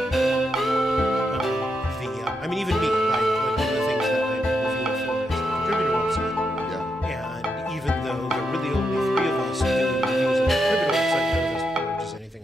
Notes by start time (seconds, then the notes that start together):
Already playing: B4 D5 B5
0.11 C3 C4 E4 C5 E5 G5, bombo low
0.33 E4 C5 G5
0.54 C4 E4 G4 A4 C5 E5 G5, bombo rim
0.76 E4 C5 G5
0.97 G3 C4 E4 G4 C5 E5 G5, bombo rim, bombo low
1.19 E4 G4 C5 E5 G5
1.40 G3 E4 G4 C5 E5 G5, bombo rim
1.62 E4 C5 G5
1.83 E4 C5 E5 G5, bombo low
2.05 E4 C5 G5, bombo rim
2.27 E4 G4 C5 E5 G5, bombo rim
2.49 E4 C5 G5
2.70 A2 A3 E4 A4 C5 E5 A5, bombo low
2.93 E4 A4 C5 E5 A5
3.13 E4 C5 E5 A5, bombo rim
3.35 E4 C5 A5
3.56 A3 C4 E4 A4 C5 D5 E5 A5, bombo rim, bombo low
3.78 E4 C5 A5
4.00 C4 E4 A4 C5 E5 A5, bombo rim
4.21 E4 C5 A5
4.43 C4 E4 A4 C5 E5 A5, bombo low
4.64 E4 A4 C5 E5 A5, bombo rim
4.86 E4 C5 E5 A5, bombo rim
5.08 E4 C5 A5
5.29 E2 A3 E4 A4 C5 E5 A5, bombo low
5.51 E4 C5 A5
5.72 E4 A4 C5 E5 A5, bombo rim
5.94 E4 C5 A5, bombo rim
6.15 A3 C4 E4 A4 C5 E5 A5, bombo rim, bombo low
6.37 E4 A4 C5 E5 A5
6.58 E4 C5 E5 A5, bombo rim
6.80 E4 C5 A5
7.01 E4 C5 E5 A5, bombo low
7.23 E4 C5 A5, bombo rim
7.44 E4 A4 C5 E5 A5, bombo rim
7.66 E4 C5 A5, bombo rim
7.87 C3 E4 G4 C5 E5 G5, bombo low
8.09 E4 C5 G5, bombo rim
8.30 G3 E4 G4 C5 E5 G5, bombo rim
8.53 E4 C5 G5
8.73 G3 E4 C5 E5 G5, bombo low
8.95 E4 C5 G5, bombo rim
9.17 E4 G4 C5 E5 G5, bombo rim
9.39 E4 C5 G5
9.60 G3 C4 E4 G4 C5 E5 G5, bombo low
9.82 E4 C5 G5
10.03 C4 E4 G4 C5 E5 G5, bombo rim
10.25 E4 C5 G5
10.46 E3 E4 G#4 B4 D5 E5 G#5, bombo low
10.68 E4 B4 G#5, bombo rim
10.90 E4 G#4 B4 E5 G#5, bombo rim
11.12 E4 B4 G#5
11.33 E4 G#4 B4 E5 G#5, bombo low
11.55 E4 B4 G#5, bombo rim
11.76 E4 G#4 B4 E5 G#5, bombo rim
11.98 E4 B4 G#5